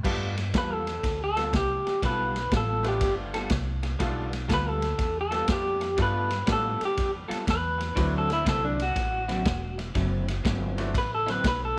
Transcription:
0.03 G2 G3 A3 B3 D4 F4 A4, kick, snare, crash
0.36 muted clean electric guitar stroke, snare, ride
0.54 E2 G3 B3 F4 A4, kick, snare, ride
0.58 B4
0.73 A4
0.87 muted clean electric guitar stroke, snare, ride
1.03 D2, muted clean electric guitar stroke, kick, snare, ride
1.24 A4
1.36 G3 B3 F4 A4, snare, ride
1.53 C2 G4, muted clean electric guitar stroke, kick, snare, ride
1.85 muted upright bass stroke, muted clean electric guitar stroke, snare, ride
2.02 B1 G3 B3 F4 A4 B4, kick, snare, ride
2.36 muted clean electric guitar stroke, snare, ride
2.51 A1 G3 B3 F4 A4, kick, snare, ride
2.57 A4
2.83 G3 A3 B3 D4 F4, muted clean electric guitar stroke, snare, ride
2.88 G4
3.01 G1, muted clean electric guitar stroke, kick, snare, ride
3.34 G3 B3 F4 A4, snare, ride
3.50 C2, muted clean electric guitar stroke, kick, snare, ride
3.83 muted clean electric guitar stroke, snare, ride
3.99 B1 G3 A3 B3 D4 F4 A4, kick, snare, ride
4.32 muted clean electric guitar stroke, snare, ride
4.48 D2 G3 B3 F4 A4, kick, snare, ride
4.54 B4
4.69 A4
4.80 muted clean electric guitar stroke, snare, ride
4.98 E2, muted clean electric guitar stroke, kick, snare, ride
5.21 A4
5.31 G3 B3 F4 A4, snare, ride
5.47 F2 G3 A3 B3 D4 F4, muted clean electric guitar stroke, kick, snare, ride
5.52 G4
5.81 muted clean electric guitar stroke, snare, ride
5.97 G2 G3 A3 B3 D4 F4 A4, kick, snare, ride
6.02 B4
6.31 muted clean electric guitar stroke, snare, ride
6.46 A2 G3 A3 B3 D4 F4 G4 A4, kick, snare, ride
6.52 A4
6.81 muted clean electric guitar stroke, muted upright bass stroke, snare, ride
6.85 G4
6.96 F2, muted clean electric guitar stroke, kick, snare, ride
7.28 G3 B3 F4 A4, muted upright bass stroke, snare, ride
7.46 E2, muted clean electric guitar stroke, kick, snare, ride
7.50 B4
7.78 muted clean electric guitar stroke, snare, ride
7.95 D2 D3 F#3 A3 C4 D4 E4, kick, snare, ride
8.18 A4
8.29 muted clean electric guitar stroke, snare, ride
8.33 E4
8.45 C2 D3 F#3 C4 E4 A4, kick, snare, ride
8.65 D4
8.79 F#4, muted clean electric guitar stroke, snare, ride
8.96 A1, muted clean electric guitar stroke, kick, snare, ride
9.28 D3 F#3 C4 E4, snare, ride
9.45 E1, muted clean electric guitar stroke, kick, snare, ride
9.78 muted clean electric guitar stroke, snare, ride
9.95 F#1 D3 F#3 C4 E4, kick, snare, ride
10.28 muted clean electric guitar stroke, snare, ride
10.44 G1 D3 F#3 C4 E4, kick, snare, ride
10.76 F#3 A3 C4 D4 E4, muted clean electric guitar stroke, snare, ride
10.94 A1 B4, muted clean electric guitar stroke, kick, snare, ride
11.15 A4
11.26 D3 F#3 C4 E4 B4, snare, ride
11.44 B1 B4, muted clean electric guitar stroke, kick, snare, ride
11.65 A4

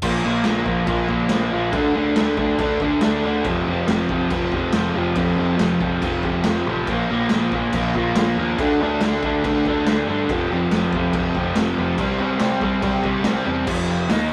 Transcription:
0.02 A#1 A#2 F3 A#3, kick, crash
0.24 A#1 A#2 F3 A#3
0.44 A#1 A#2 F3 A#3, snare, crash
0.65 A#1 A#2 F3 A#3, kick
0.87 A#1 A#2 F3 A#3, kick, crash
1.08 A#1 A#2 F3 A#3, kick
1.29 A#1 A#2 F3 A#3, snare, crash
1.51 A#1 A#2 F3 A#3
1.73 D2 D3 A3 D4, kick, crash
1.95 D2 D3 A3 D4
2.16 D2 D3 A3 D4, snare, crash
2.37 D2 D3 A3 D4, kick
2.58 D2 D3 A3 D4, kick, crash
2.80 D2 D3 A3, kick
2.84 D4
3.01 D2 D3 A3 D4, snare, crash
3.23 D2 D3 A3 D4
3.45 F1 F2 C3 F3, kick, crash
3.66 F1 F2 C3
3.70 F3
3.87 F1 F2 C3 F3, snare, crash
4.09 F1 F2 C3 F3, kick
4.30 F1 F2 C3 F3, kick, crash
4.52 F1 F2 C3, kick
4.56 F3
4.73 F1 F2 C3 F3, snare, crash
4.95 F1 F2 C3 F3
5.15 F1 F2 C3 F3, kick, crash
5.38 F1 F2 C3 F3
5.58 F1 F2 C3 F3, snare, crash
5.81 F1 F2 C3 F3, kick
6.02 F1 F2 C3 F3, kick, crash
6.23 F1 F2 C3 F3, kick
6.44 F1 F2 C3, snare, crash
6.48 F3
6.66 A1 F2 C3 F3
6.87 A#1 A#2 F3, kick, crash
6.91 A#3
7.10 A#1 A#2 F3 A#3
7.29 A#1 A#2 F3 A#3, snare, crash
7.52 A#1 A#2 F3 A#3, kick
7.73 A#1 A#2 F3 A#3, kick, crash
7.94 A#1 A#2 F3 A#3, kick
8.15 A#1 A#2 F3 A#3, snare, crash
8.35 D#2 A#2
8.39 F3 A#3
8.58 D2 D3 A3, kick, crash
8.62 D4
8.78 D2 D3 A3
8.83 D4
9.00 D2 D3 A3, snare, crash
9.05 D4
9.23 D2 D3 A3 D4, kick
9.44 D2 D3 A3 D4, kick, crash
9.65 D2 D3 A3 D4, kick
9.86 D2 D3 A3 D4, snare, crash
10.07 G2 D3 A3 D4
10.29 F1 F2 C3 F3, kick, crash
10.48 F1
10.52 F2 C3 F3
10.70 F1 F2 C3, snare, crash
10.75 F3
10.93 F1 F2 C3, kick
10.97 F3
11.13 F1 F2 C3, kick, crash
11.17 F3
11.35 F1 F2 C3 F3, kick
11.56 F1 F2 C3 F3, snare, crash
11.77 F1 F2 C3 F3
11.98 C2 C3 G3 C4, kick, crash
12.18 C2 C3 G3
12.23 C4
12.39 C2 C3 G3 C4, snare, crash
12.61 C2 C3 G3 C4, kick
12.82 C2 C3 G3 C4, kick, crash
13.03 C2 C3 G3 C4, kick
13.24 C2 C3 G3 C4, snare, crash
13.45 E2 C3 G3 C4
13.66 F1 F2 C3 F3, kick, crash
14.08 D#2 D#3 A#3 D#4, snare, open hi-hat

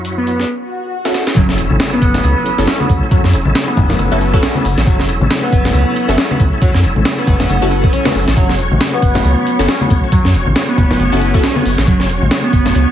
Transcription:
Already playing: F#2 F#3 E4 F#4
0.05 closed hi-hat
0.17 B3
0.26 B3, closed hi-hat
0.40 snare
0.49 swell
1.05 C#4 E4 F#4 A4, snare
1.14 snare
1.27 snare
1.36 F#1 F#3 C#4 E4 A4, kick, closed hi-hat, impact
1.49 snare
1.58 E1, closed hi-hat
1.70 A1, high conga
1.80 snare, closed hi-hat
1.92 B3
2.02 F#1 B3, kick, closed hi-hat
2.14 snare, low conga
2.23 C#2 B3, closed hi-hat, high conga
2.36 B3
2.46 closed hi-hat
2.58 F#1 C#4 E4 F#4 A4, snare
2.67 C#4, snare, closed hi-hat
2.80 B3, high conga
2.89 C#2, kick, closed hi-hat
3.11 F#2 F#3, kick, closed hi-hat
3.24 F#2, snare
3.33 E1, closed hi-hat
3.45 A1, high conga
3.55 snare, closed hi-hat
3.68 B3
3.77 F#1 B3, kick, closed hi-hat, low conga
3.89 snare, low conga
3.98 F#1 B3, closed hi-hat, high conga
4.11 F#1 B3 C#4 E4 F#4 A4, closed hi-hat
4.21 closed hi-hat
4.33 C#4 E4 F#4 A4, kick
4.42 C#4, snare, closed hi-hat
4.55 B3, high conga
4.65 F#1, open hi-hat
4.77 A1, snare
4.86 F#1 F#3, kick, closed hi-hat
5.00 snare
5.08 E1, closed hi-hat
5.21 A1, high conga
5.31 snare, closed hi-hat
5.43 B3
5.52 F#1 B3, kick, closed hi-hat
5.65 snare, low conga
5.74 C#2 B3, closed hi-hat, high conga
5.87 B3
5.96 closed hi-hat
6.08 F#1 C#4 E4 F#4 A4, snare
6.18 C#4, snare, closed hi-hat
6.31 B3, high conga
6.40 C#2, kick, closed hi-hat
6.62 F#2 F#3, kick, closed hi-hat
6.74 F#2, snare
6.83 E1, closed hi-hat
6.96 A1, high conga
7.05 snare, closed hi-hat
7.18 B3
7.27 F#1 B3, kick, closed hi-hat, low conga
7.40 snare, low conga
7.49 F#1 B3, closed hi-hat, high conga
7.62 F#1 B3 C#4 E4 F#4 A4, closed hi-hat
7.71 closed hi-hat
7.84 kick
7.93 C#4, closed hi-hat
8.05 B3 C#4 E4 F#4 A4, snare, high conga
8.15 F#1, open hi-hat
8.28 A1, snare
8.36 F#1 F#3 F#4 C#5, kick, closed hi-hat
8.49 snare
8.59 E1, closed hi-hat
8.71 A1, high conga
8.81 snare, closed hi-hat
8.93 B3
9.02 F#1 B3, kick, closed hi-hat
9.15 snare, low conga
9.24 C#2 B3, closed hi-hat, high conga
9.37 B3
9.47 closed hi-hat
9.59 F#1 C#4 E4 F#4 A4, snare
9.68 C#4, snare, closed hi-hat
9.81 B3, high conga
9.90 C#2, kick, closed hi-hat
10.12 F#2 F#3, kick, closed hi-hat
10.24 F#2, snare
10.34 E1, closed hi-hat
10.46 A1, high conga
10.56 snare, closed hi-hat
10.68 B3
10.77 F#1 B3, kick, closed hi-hat, low conga
10.90 snare, low conga
10.99 F#1 B3, closed hi-hat, high conga
11.12 F#1 B3 C#4 E4 F#4 A4, closed hi-hat
11.22 closed hi-hat
11.34 C#4 E4 F#4 A4, kick
11.43 C#4, snare, closed hi-hat
11.55 B3, high conga
11.65 F#1, open hi-hat
11.78 A1, snare
11.87 F#1 F#3, kick, closed hi-hat
12.00 snare
12.09 E1, closed hi-hat
12.22 A1, high conga
12.31 snare, closed hi-hat
12.44 B3
12.53 F#1 B3, kick, closed hi-hat
12.65 snare, low conga
12.75 C#2 B3, closed hi-hat, high conga
12.87 B3

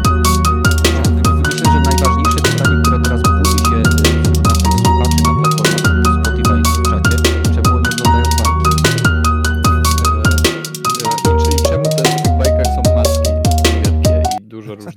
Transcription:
Already playing: D#3 F#3 A#3 F#4
0.05 D#2 D#6, closed hi-hat
0.25 C#6, closed hi-hat, open hi-hat
0.35 closed hi-hat
0.45 D#6, closed hi-hat
0.65 D#2 F6, closed hi-hat
0.71 closed hi-hat
0.78 closed hi-hat
0.85 snare, closed hi-hat
1.05 D#2, closed hi-hat
1.25 D#2 D#6, closed hi-hat
1.45 F#6, closed hi-hat
1.51 closed hi-hat
1.58 closed hi-hat
1.65 D#2 F#3 F#4 A#5, closed hi-hat
1.85 closed hi-hat
1.91 closed hi-hat
1.98 closed hi-hat
2.05 C#6, closed hi-hat
2.25 D#6, closed hi-hat
2.31 closed hi-hat
2.38 closed hi-hat
2.44 A#2 F#6, snare, closed hi-hat
2.51 closed hi-hat
2.58 closed hi-hat
2.65 D#2 F6, closed hi-hat
2.84 D#6, closed hi-hat
3.04 F#6, closed hi-hat
3.24 D#2 D#6, closed hi-hat
3.45 C#6, closed hi-hat, open hi-hat
3.51 closed hi-hat
3.58 closed hi-hat
3.65 D#6, closed hi-hat
3.85 D#2 F6, closed hi-hat
3.91 closed hi-hat
3.98 closed hi-hat
4.05 snare, closed hi-hat
4.25 D#2, closed hi-hat
4.35 closed hi-hat
4.45 D#2 D#6, closed hi-hat
4.50 closed hi-hat
4.55 closed hi-hat
4.60 closed hi-hat
4.65 A#5, closed hi-hat
4.71 A#2, closed hi-hat
4.78 closed hi-hat
4.85 D#2 A#3 A#5, closed hi-hat
5.05 closed hi-hat
5.11 closed hi-hat
5.18 closed hi-hat
5.25 C#6, closed hi-hat
5.35 D#3
5.44 D#6, closed hi-hat
5.51 closed hi-hat
5.58 closed hi-hat
5.65 F#6, snare, closed hi-hat
5.71 closed hi-hat
5.78 closed hi-hat
5.84 D#2 F6, closed hi-hat
6.05 D#6, closed hi-hat
6.25 C#2 F#6, closed hi-hat
6.45 D#2 D#6, closed hi-hat
6.65 C#6, closed hi-hat, open hi-hat
6.75 closed hi-hat
6.85 D#6, closed hi-hat
7.05 D#2 F6, closed hi-hat
7.11 closed hi-hat
7.18 closed hi-hat
7.25 snare, closed hi-hat
7.45 D#2, closed hi-hat
7.65 D#2 D#6, closed hi-hat
7.85 F#6, closed hi-hat
7.91 closed hi-hat
7.98 closed hi-hat
8.05 D#2 D#3 A#5, closed hi-hat
8.25 closed hi-hat
8.31 closed hi-hat
8.38 closed hi-hat
8.45 C#6, closed hi-hat
8.65 D#6, closed hi-hat
8.71 closed hi-hat
8.78 closed hi-hat
8.84 A#2 F#6, snare, closed hi-hat
8.91 closed hi-hat
8.98 closed hi-hat
9.05 D#2 F6, closed hi-hat
9.24 D#6, closed hi-hat
9.45 F#6, closed hi-hat
9.64 D#2 D#6, closed hi-hat
9.85 C#6, closed hi-hat, open hi-hat
9.91 closed hi-hat
9.98 closed hi-hat
10.05 D#6, closed hi-hat
10.25 D#2 F6, closed hi-hat
10.31 closed hi-hat
10.38 closed hi-hat
10.45 snare, closed hi-hat
10.65 closed hi-hat
10.75 closed hi-hat
10.85 D#6, closed hi-hat
10.90 closed hi-hat
10.95 closed hi-hat
11.00 closed hi-hat
11.05 A#5, closed hi-hat
11.11 closed hi-hat
11.18 closed hi-hat
11.25 D#2 A#4, closed hi-hat
11.45 closed hi-hat
11.51 closed hi-hat
11.58 closed hi-hat
11.65 C#5, closed hi-hat
11.75 D#3
11.84 D#5, closed hi-hat
11.91 closed hi-hat
11.98 closed hi-hat
12.05 F#5, snare, closed hi-hat
12.11 closed hi-hat
12.18 closed hi-hat
12.24 D#2 F5, closed hi-hat
12.45 D#5, closed hi-hat
12.65 C#2 F#5, closed hi-hat
12.85 D#2 D#5, closed hi-hat
13.05 C#5, closed hi-hat, open hi-hat
13.15 closed hi-hat
13.25 D#5, closed hi-hat
13.45 D#2 F5, closed hi-hat
13.51 closed hi-hat
13.58 closed hi-hat
13.65 snare, closed hi-hat
13.85 D#2, closed hi-hat
14.05 D#2 D#5, closed hi-hat
14.24 F#5, closed hi-hat
14.31 closed hi-hat

